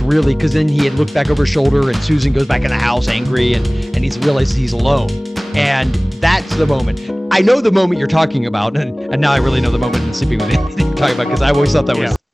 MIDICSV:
0, 0, Header, 1, 6, 480
1, 0, Start_track
1, 0, Tempo, 571429
1, 188, Time_signature, 4, 2, 24, 8
1, 10214, End_track
2, 0, Start_track
2, 0, Title_t, "Tonewheel organ"
2, 0, Program_c, 0, 16
2, 8250, Note_on_c, 0, 63, 79
2, 8253, Note_on_c, 0, 66, 69
2, 8256, Note_on_c, 0, 73, 87
2, 8339, Note_off_c, 0, 63, 0
2, 8341, Note_off_c, 0, 66, 0
2, 8342, Note_off_c, 0, 73, 0
2, 8729, Note_on_c, 0, 63, 83
2, 8731, Note_on_c, 0, 66, 77
2, 8734, Note_on_c, 0, 73, 95
2, 8814, Note_off_c, 0, 63, 0
2, 8817, Note_off_c, 0, 66, 0
2, 8819, Note_off_c, 0, 73, 0
2, 8824, Note_on_c, 0, 63, 74
2, 8827, Note_on_c, 0, 66, 68
2, 8829, Note_on_c, 0, 73, 77
2, 8958, Note_off_c, 0, 63, 0
2, 8960, Note_off_c, 0, 66, 0
2, 8961, Note_off_c, 0, 73, 0
2, 9209, Note_on_c, 0, 63, 81
2, 9211, Note_on_c, 0, 66, 70
2, 9214, Note_on_c, 0, 73, 82
2, 9298, Note_off_c, 0, 63, 0
2, 9299, Note_off_c, 0, 66, 0
2, 9301, Note_off_c, 0, 73, 0
2, 9449, Note_on_c, 0, 63, 77
2, 9452, Note_on_c, 0, 66, 68
2, 9454, Note_on_c, 0, 73, 83
2, 9539, Note_off_c, 0, 63, 0
2, 9540, Note_off_c, 0, 66, 0
2, 9541, Note_off_c, 0, 73, 0
2, 9689, Note_on_c, 0, 63, 73
2, 9693, Note_on_c, 0, 66, 69
2, 9695, Note_on_c, 0, 73, 81
2, 9779, Note_off_c, 0, 63, 0
2, 9780, Note_off_c, 0, 66, 0
2, 9781, Note_off_c, 0, 73, 0
2, 10171, Note_on_c, 0, 59, 75
2, 10174, Note_on_c, 0, 66, 70
2, 10177, Note_on_c, 0, 68, 84
2, 10214, Note_off_c, 0, 59, 0
2, 10214, Note_off_c, 0, 66, 0
2, 10214, Note_off_c, 0, 68, 0
2, 10214, End_track
3, 0, Start_track
3, 0, Title_t, "Tine electric piano"
3, 0, Program_c, 1, 4
3, 0, Control_c, 1, 64, 127
3, 0, Note_on_c, 1, 56, 68
3, 0, Note_on_c, 1, 65, 61
3, 0, Note_on_c, 1, 66, 60
3, 0, Note_on_c, 1, 70, 77
3, 162, Note_off_c, 1, 56, 0
3, 166, Note_off_c, 1, 65, 0
3, 169, Note_off_c, 1, 66, 0
3, 173, Note_off_c, 1, 70, 0
3, 185, Note_on_c, 1, 56, 67
3, 192, Note_on_c, 1, 59, 61
3, 198, Control_c, 1, 64, 0
3, 199, Note_on_c, 1, 66, 66
3, 205, Note_on_c, 1, 70, 79
3, 353, Control_c, 1, 64, 127
3, 2073, Note_off_c, 1, 56, 0
3, 2076, Note_off_c, 1, 59, 0
3, 2080, Note_off_c, 1, 66, 0
3, 2083, Note_off_c, 1, 70, 0
3, 2107, Note_on_c, 1, 56, 69
3, 2110, Note_on_c, 1, 61, 66
3, 2114, Note_on_c, 1, 65, 60
3, 2117, Note_on_c, 1, 71, 76
3, 2118, Control_c, 1, 64, 0
3, 2253, Control_c, 1, 64, 127
3, 2815, Note_off_c, 1, 56, 0
3, 2822, Note_off_c, 1, 65, 0
3, 2826, Note_on_c, 1, 56, 68
3, 2829, Note_off_c, 1, 61, 0
3, 2832, Note_on_c, 1, 65, 62
3, 2833, Note_off_c, 1, 71, 0
3, 2837, Control_c, 1, 64, 0
3, 2838, Note_on_c, 1, 66, 66
3, 2846, Note_on_c, 1, 70, 76
3, 2994, Control_c, 1, 64, 127
3, 4003, Note_off_c, 1, 56, 0
3, 4006, Note_off_c, 1, 65, 0
3, 4009, Note_off_c, 1, 66, 0
3, 4013, Note_off_c, 1, 70, 0
3, 4023, Note_on_c, 1, 56, 73
3, 4030, Note_on_c, 1, 59, 60
3, 4036, Note_on_c, 1, 66, 63
3, 4041, Control_c, 1, 64, 0
3, 4044, Note_on_c, 1, 68, 60
3, 4099, Note_on_c, 1, 70, 83
3, 4102, Note_off_c, 1, 68, 0
3, 4196, Control_c, 1, 64, 127
3, 5437, Note_off_c, 1, 56, 0
3, 5441, Note_off_c, 1, 59, 0
3, 5443, Note_off_c, 1, 66, 0
3, 5467, Note_on_c, 1, 56, 53
3, 5469, Note_off_c, 1, 70, 0
3, 5470, Note_on_c, 1, 59, 52
3, 5475, Note_on_c, 1, 66, 50
3, 5479, Note_on_c, 1, 70, 63
3, 5940, Note_off_c, 1, 56, 0
3, 5949, Note_off_c, 1, 59, 0
3, 5950, Note_on_c, 1, 56, 70
3, 5952, Note_off_c, 1, 66, 0
3, 5952, Note_on_c, 1, 61, 66
3, 5954, Note_off_c, 1, 70, 0
3, 5955, Note_on_c, 1, 65, 63
3, 5959, Note_on_c, 1, 71, 72
3, 5960, Control_c, 1, 64, 0
3, 6107, Control_c, 1, 64, 127
3, 6653, Note_off_c, 1, 56, 0
3, 6660, Note_off_c, 1, 61, 0
3, 6663, Note_on_c, 1, 56, 70
3, 6670, Note_on_c, 1, 61, 63
3, 6672, Note_off_c, 1, 65, 0
3, 6674, Note_off_c, 1, 71, 0
3, 6676, Note_on_c, 1, 63, 61
3, 6680, Control_c, 1, 64, 0
3, 6684, Note_on_c, 1, 70, 76
3, 6819, Control_c, 1, 64, 127
3, 7375, Note_off_c, 1, 61, 0
3, 7378, Note_off_c, 1, 63, 0
3, 7382, Note_off_c, 1, 70, 0
3, 7395, Note_on_c, 1, 75, 59
3, 7400, Note_on_c, 1, 66, 52
3, 7529, Note_off_c, 1, 75, 0
3, 7532, Note_off_c, 1, 66, 0
3, 7539, Note_on_c, 1, 73, 67
3, 7546, Note_on_c, 1, 65, 55
3, 7627, Note_off_c, 1, 73, 0
3, 7630, Note_off_c, 1, 65, 0
3, 7634, Note_on_c, 1, 70, 67
3, 7640, Note_on_c, 1, 61, 55
3, 7768, Note_off_c, 1, 70, 0
3, 7772, Note_off_c, 1, 61, 0
3, 7778, Note_on_c, 1, 68, 62
3, 7841, Note_off_c, 1, 56, 0
3, 7872, Note_on_c, 1, 54, 80
3, 7873, Note_on_c, 1, 61, 80
3, 7878, Note_on_c, 1, 63, 75
3, 7881, Control_c, 1, 64, 0
3, 7882, Note_on_c, 1, 70, 94
3, 8004, Note_off_c, 1, 68, 0
3, 8014, Control_c, 1, 64, 127
3, 8486, Note_off_c, 1, 54, 0
3, 8486, Note_off_c, 1, 61, 0
3, 8488, Note_off_c, 1, 63, 0
3, 8491, Note_off_c, 1, 70, 0
3, 9071, Note_on_c, 1, 54, 84
3, 9073, Note_on_c, 1, 61, 77
3, 9077, Note_on_c, 1, 63, 77
3, 9079, Note_on_c, 1, 70, 93
3, 9521, Note_off_c, 1, 54, 0
3, 9522, Note_off_c, 1, 61, 0
3, 9524, Note_off_c, 1, 63, 0
3, 9525, Note_off_c, 1, 70, 0
3, 9790, Note_on_c, 1, 54, 87
3, 9793, Note_on_c, 1, 59, 74
3, 9796, Note_on_c, 1, 63, 79
3, 9800, Control_c, 1, 64, 0
3, 9800, Note_on_c, 1, 68, 90
3, 9968, Control_c, 1, 64, 127
3, 10214, Note_off_c, 1, 54, 0
3, 10214, Note_off_c, 1, 59, 0
3, 10214, Note_off_c, 1, 63, 0
3, 10214, Note_off_c, 1, 68, 0
3, 10214, End_track
4, 0, Start_track
4, 0, Title_t, "Fingered electric bass"
4, 0, Program_c, 2, 33
4, 191, Note_on_c, 2, 32, 92
4, 478, Note_off_c, 2, 32, 0
4, 815, Note_on_c, 2, 44, 85
4, 886, Note_off_c, 2, 44, 0
4, 1053, Note_on_c, 2, 39, 84
4, 1124, Note_off_c, 2, 39, 0
4, 1151, Note_on_c, 2, 42, 92
4, 1258, Note_off_c, 2, 42, 0
4, 1392, Note_on_c, 2, 44, 87
4, 1499, Note_off_c, 2, 44, 0
4, 1631, Note_on_c, 2, 32, 88
4, 1810, Note_off_c, 2, 32, 0
4, 1870, Note_on_c, 2, 39, 86
4, 1978, Note_off_c, 2, 39, 0
4, 2110, Note_on_c, 2, 37, 96
4, 2397, Note_off_c, 2, 37, 0
4, 2731, Note_on_c, 2, 49, 81
4, 2803, Note_off_c, 2, 49, 0
4, 2828, Note_on_c, 2, 30, 90
4, 3188, Note_off_c, 2, 30, 0
4, 3309, Note_on_c, 2, 42, 87
4, 3417, Note_off_c, 2, 42, 0
4, 3692, Note_on_c, 2, 42, 87
4, 3764, Note_off_c, 2, 42, 0
4, 3932, Note_on_c, 2, 33, 84
4, 4004, Note_off_c, 2, 33, 0
4, 4028, Note_on_c, 2, 32, 98
4, 4316, Note_off_c, 2, 32, 0
4, 4653, Note_on_c, 2, 44, 89
4, 4724, Note_off_c, 2, 44, 0
4, 4891, Note_on_c, 2, 39, 81
4, 4963, Note_off_c, 2, 39, 0
4, 4988, Note_on_c, 2, 42, 104
4, 5096, Note_off_c, 2, 42, 0
4, 5231, Note_on_c, 2, 44, 92
4, 5338, Note_off_c, 2, 44, 0
4, 5468, Note_on_c, 2, 32, 95
4, 5648, Note_off_c, 2, 32, 0
4, 5710, Note_on_c, 2, 39, 79
4, 5817, Note_off_c, 2, 39, 0
4, 7869, Note_on_c, 2, 39, 108
4, 8157, Note_off_c, 2, 39, 0
4, 8349, Note_on_c, 2, 39, 94
4, 8457, Note_off_c, 2, 39, 0
4, 8588, Note_on_c, 2, 51, 108
4, 8696, Note_off_c, 2, 51, 0
4, 8831, Note_on_c, 2, 39, 105
4, 8938, Note_off_c, 2, 39, 0
4, 9072, Note_on_c, 2, 51, 93
4, 9179, Note_off_c, 2, 51, 0
4, 9790, Note_on_c, 2, 32, 98
4, 9898, Note_off_c, 2, 32, 0
4, 10173, Note_on_c, 2, 35, 92
4, 10214, Note_off_c, 2, 35, 0
4, 10214, End_track
5, 0, Start_track
5, 0, Title_t, "Muted fingered electric bass strokes"
5, 670, Note_on_c, 9, 29, 46
5, 754, Note_off_c, 9, 29, 0
5, 2587, Note_on_c, 9, 29, 48
5, 2671, Note_off_c, 9, 29, 0
5, 4507, Note_on_c, 9, 29, 46
5, 4591, Note_off_c, 9, 29, 0
5, 10214, End_track
6, 0, Start_track
6, 0, Title_t, "Drums"
6, 94, Note_on_c, 9, 42, 61
6, 178, Note_off_c, 9, 42, 0
6, 189, Note_on_c, 9, 36, 98
6, 189, Note_on_c, 9, 42, 72
6, 273, Note_off_c, 9, 36, 0
6, 273, Note_off_c, 9, 42, 0
6, 336, Note_on_c, 9, 42, 51
6, 420, Note_off_c, 9, 42, 0
6, 430, Note_on_c, 9, 42, 73
6, 514, Note_off_c, 9, 42, 0
6, 573, Note_on_c, 9, 42, 46
6, 657, Note_off_c, 9, 42, 0
6, 667, Note_on_c, 9, 42, 63
6, 668, Note_on_c, 9, 38, 93
6, 668, Note_on_c, 9, 39, 78
6, 678, Note_off_c, 9, 39, 0
6, 678, Note_on_c, 9, 39, 77
6, 751, Note_off_c, 9, 42, 0
6, 752, Note_off_c, 9, 38, 0
6, 762, Note_off_c, 9, 39, 0
6, 814, Note_on_c, 9, 42, 47
6, 898, Note_off_c, 9, 42, 0
6, 906, Note_on_c, 9, 42, 75
6, 990, Note_off_c, 9, 42, 0
6, 1051, Note_on_c, 9, 38, 66
6, 1052, Note_on_c, 9, 36, 93
6, 1052, Note_on_c, 9, 42, 67
6, 1135, Note_off_c, 9, 38, 0
6, 1136, Note_off_c, 9, 36, 0
6, 1136, Note_off_c, 9, 42, 0
6, 1148, Note_on_c, 9, 42, 87
6, 1149, Note_on_c, 9, 36, 85
6, 1232, Note_off_c, 9, 42, 0
6, 1233, Note_off_c, 9, 36, 0
6, 1293, Note_on_c, 9, 42, 55
6, 1377, Note_off_c, 9, 42, 0
6, 1387, Note_on_c, 9, 42, 71
6, 1390, Note_on_c, 9, 36, 98
6, 1471, Note_off_c, 9, 42, 0
6, 1474, Note_off_c, 9, 36, 0
6, 1532, Note_on_c, 9, 42, 50
6, 1534, Note_on_c, 9, 38, 56
6, 1616, Note_off_c, 9, 42, 0
6, 1618, Note_off_c, 9, 38, 0
6, 1628, Note_on_c, 9, 42, 72
6, 1629, Note_on_c, 9, 39, 73
6, 1630, Note_on_c, 9, 38, 106
6, 1639, Note_off_c, 9, 39, 0
6, 1639, Note_on_c, 9, 39, 88
6, 1712, Note_off_c, 9, 42, 0
6, 1714, Note_off_c, 9, 38, 0
6, 1723, Note_off_c, 9, 39, 0
6, 1775, Note_on_c, 9, 42, 43
6, 1859, Note_off_c, 9, 42, 0
6, 1866, Note_on_c, 9, 42, 76
6, 1868, Note_on_c, 9, 36, 92
6, 1950, Note_off_c, 9, 42, 0
6, 1952, Note_off_c, 9, 36, 0
6, 2012, Note_on_c, 9, 42, 63
6, 2096, Note_off_c, 9, 42, 0
6, 2107, Note_on_c, 9, 42, 68
6, 2108, Note_on_c, 9, 36, 106
6, 2191, Note_off_c, 9, 42, 0
6, 2192, Note_off_c, 9, 36, 0
6, 2255, Note_on_c, 9, 42, 54
6, 2339, Note_off_c, 9, 42, 0
6, 2348, Note_on_c, 9, 42, 71
6, 2432, Note_off_c, 9, 42, 0
6, 2493, Note_on_c, 9, 36, 87
6, 2493, Note_on_c, 9, 42, 48
6, 2577, Note_off_c, 9, 36, 0
6, 2577, Note_off_c, 9, 42, 0
6, 2587, Note_on_c, 9, 42, 67
6, 2588, Note_on_c, 9, 39, 84
6, 2589, Note_on_c, 9, 38, 93
6, 2598, Note_off_c, 9, 39, 0
6, 2598, Note_on_c, 9, 39, 76
6, 2671, Note_off_c, 9, 42, 0
6, 2673, Note_off_c, 9, 38, 0
6, 2682, Note_off_c, 9, 39, 0
6, 2733, Note_on_c, 9, 42, 47
6, 2817, Note_off_c, 9, 42, 0
6, 2827, Note_on_c, 9, 42, 70
6, 2911, Note_off_c, 9, 42, 0
6, 2971, Note_on_c, 9, 36, 91
6, 2971, Note_on_c, 9, 38, 68
6, 2972, Note_on_c, 9, 42, 62
6, 3055, Note_off_c, 9, 36, 0
6, 3055, Note_off_c, 9, 38, 0
6, 3056, Note_off_c, 9, 42, 0
6, 3065, Note_on_c, 9, 42, 89
6, 3067, Note_on_c, 9, 36, 86
6, 3149, Note_off_c, 9, 42, 0
6, 3151, Note_off_c, 9, 36, 0
6, 3211, Note_on_c, 9, 42, 59
6, 3295, Note_off_c, 9, 42, 0
6, 3308, Note_on_c, 9, 36, 95
6, 3308, Note_on_c, 9, 42, 79
6, 3392, Note_off_c, 9, 36, 0
6, 3392, Note_off_c, 9, 42, 0
6, 3449, Note_on_c, 9, 42, 55
6, 3451, Note_on_c, 9, 38, 52
6, 3533, Note_off_c, 9, 42, 0
6, 3535, Note_off_c, 9, 38, 0
6, 3546, Note_on_c, 9, 42, 64
6, 3548, Note_on_c, 9, 38, 102
6, 3548, Note_on_c, 9, 39, 75
6, 3557, Note_off_c, 9, 39, 0
6, 3557, Note_on_c, 9, 39, 84
6, 3630, Note_off_c, 9, 42, 0
6, 3632, Note_off_c, 9, 38, 0
6, 3641, Note_off_c, 9, 39, 0
6, 3691, Note_on_c, 9, 36, 89
6, 3693, Note_on_c, 9, 42, 46
6, 3775, Note_off_c, 9, 36, 0
6, 3777, Note_off_c, 9, 42, 0
6, 3785, Note_on_c, 9, 42, 73
6, 3787, Note_on_c, 9, 36, 97
6, 3869, Note_off_c, 9, 42, 0
6, 3871, Note_off_c, 9, 36, 0
6, 3932, Note_on_c, 9, 42, 62
6, 4016, Note_off_c, 9, 42, 0
6, 4027, Note_on_c, 9, 36, 106
6, 4027, Note_on_c, 9, 42, 69
6, 4111, Note_off_c, 9, 36, 0
6, 4111, Note_off_c, 9, 42, 0
6, 4176, Note_on_c, 9, 42, 52
6, 4260, Note_off_c, 9, 42, 0
6, 4272, Note_on_c, 9, 42, 72
6, 4356, Note_off_c, 9, 42, 0
6, 4414, Note_on_c, 9, 42, 49
6, 4498, Note_off_c, 9, 42, 0
6, 4506, Note_on_c, 9, 39, 78
6, 4510, Note_on_c, 9, 42, 65
6, 4511, Note_on_c, 9, 38, 95
6, 4521, Note_off_c, 9, 39, 0
6, 4521, Note_on_c, 9, 39, 80
6, 4594, Note_off_c, 9, 42, 0
6, 4595, Note_off_c, 9, 38, 0
6, 4605, Note_off_c, 9, 39, 0
6, 4655, Note_on_c, 9, 42, 49
6, 4739, Note_off_c, 9, 42, 0
6, 4749, Note_on_c, 9, 42, 73
6, 4833, Note_off_c, 9, 42, 0
6, 4891, Note_on_c, 9, 36, 93
6, 4895, Note_on_c, 9, 38, 62
6, 4895, Note_on_c, 9, 42, 61
6, 4975, Note_off_c, 9, 36, 0
6, 4979, Note_off_c, 9, 38, 0
6, 4979, Note_off_c, 9, 42, 0
6, 4988, Note_on_c, 9, 36, 92
6, 4990, Note_on_c, 9, 42, 86
6, 5072, Note_off_c, 9, 36, 0
6, 5074, Note_off_c, 9, 42, 0
6, 5138, Note_on_c, 9, 42, 54
6, 5222, Note_off_c, 9, 42, 0
6, 5229, Note_on_c, 9, 36, 89
6, 5232, Note_on_c, 9, 42, 78
6, 5313, Note_off_c, 9, 36, 0
6, 5316, Note_off_c, 9, 42, 0
6, 5373, Note_on_c, 9, 42, 46
6, 5375, Note_on_c, 9, 38, 59
6, 5457, Note_off_c, 9, 42, 0
6, 5459, Note_off_c, 9, 38, 0
6, 5468, Note_on_c, 9, 39, 77
6, 5470, Note_on_c, 9, 42, 63
6, 5471, Note_on_c, 9, 38, 109
6, 5481, Note_off_c, 9, 39, 0
6, 5481, Note_on_c, 9, 39, 85
6, 5554, Note_off_c, 9, 42, 0
6, 5555, Note_off_c, 9, 38, 0
6, 5565, Note_off_c, 9, 39, 0
6, 5617, Note_on_c, 9, 42, 45
6, 5701, Note_off_c, 9, 42, 0
6, 5708, Note_on_c, 9, 36, 88
6, 5709, Note_on_c, 9, 42, 72
6, 5792, Note_off_c, 9, 36, 0
6, 5793, Note_off_c, 9, 42, 0
6, 5855, Note_on_c, 9, 42, 61
6, 5939, Note_off_c, 9, 42, 0
6, 7868, Note_on_c, 9, 36, 120
6, 7869, Note_on_c, 9, 42, 76
6, 7869, Note_on_c, 9, 49, 94
6, 7952, Note_off_c, 9, 36, 0
6, 7953, Note_off_c, 9, 42, 0
6, 7953, Note_off_c, 9, 49, 0
6, 8110, Note_on_c, 9, 36, 97
6, 8110, Note_on_c, 9, 42, 75
6, 8194, Note_off_c, 9, 36, 0
6, 8194, Note_off_c, 9, 42, 0
6, 8255, Note_on_c, 9, 42, 51
6, 8339, Note_off_c, 9, 42, 0
6, 8349, Note_on_c, 9, 39, 90
6, 8349, Note_on_c, 9, 42, 67
6, 8350, Note_on_c, 9, 38, 108
6, 8360, Note_off_c, 9, 39, 0
6, 8360, Note_on_c, 9, 39, 78
6, 8433, Note_off_c, 9, 42, 0
6, 8434, Note_off_c, 9, 38, 0
6, 8444, Note_off_c, 9, 39, 0
6, 8587, Note_on_c, 9, 36, 88
6, 8589, Note_on_c, 9, 42, 80
6, 8671, Note_off_c, 9, 36, 0
6, 8673, Note_off_c, 9, 42, 0
6, 8734, Note_on_c, 9, 38, 73
6, 8735, Note_on_c, 9, 42, 64
6, 8818, Note_off_c, 9, 38, 0
6, 8819, Note_off_c, 9, 42, 0
6, 8829, Note_on_c, 9, 36, 94
6, 8829, Note_on_c, 9, 42, 94
6, 8913, Note_off_c, 9, 36, 0
6, 8913, Note_off_c, 9, 42, 0
6, 9070, Note_on_c, 9, 36, 96
6, 9071, Note_on_c, 9, 42, 82
6, 9154, Note_off_c, 9, 36, 0
6, 9155, Note_off_c, 9, 42, 0
6, 9212, Note_on_c, 9, 42, 51
6, 9214, Note_on_c, 9, 38, 63
6, 9296, Note_off_c, 9, 42, 0
6, 9298, Note_off_c, 9, 38, 0
6, 9308, Note_on_c, 9, 42, 72
6, 9309, Note_on_c, 9, 38, 112
6, 9309, Note_on_c, 9, 39, 76
6, 9319, Note_off_c, 9, 39, 0
6, 9319, Note_on_c, 9, 39, 94
6, 9392, Note_off_c, 9, 42, 0
6, 9393, Note_off_c, 9, 38, 0
6, 9403, Note_off_c, 9, 39, 0
6, 9547, Note_on_c, 9, 42, 82
6, 9549, Note_on_c, 9, 36, 105
6, 9631, Note_off_c, 9, 42, 0
6, 9633, Note_off_c, 9, 36, 0
6, 9696, Note_on_c, 9, 42, 68
6, 9780, Note_off_c, 9, 42, 0
6, 9792, Note_on_c, 9, 42, 69
6, 9876, Note_off_c, 9, 42, 0
6, 10033, Note_on_c, 9, 42, 73
6, 10117, Note_off_c, 9, 42, 0
6, 10174, Note_on_c, 9, 36, 89
6, 10174, Note_on_c, 9, 42, 56
6, 10214, Note_off_c, 9, 36, 0
6, 10214, Note_off_c, 9, 42, 0
6, 10214, End_track
0, 0, End_of_file